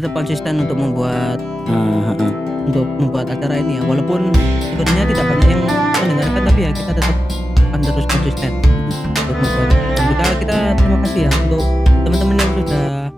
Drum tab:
CC |--------|--------|x-------|--------|
TB |--------|--------|-x-x-x-x|-x-x-x-x|
CP |--------|--------|--x---x-|--x---x-|
BD |--------|--------|o---o---|o---o---|

CC |--------|--------|
TB |-x-x-x-x|-x-x-x-x|
CP |--x---x-|--x---x-|
BD |o---o---|o---o---|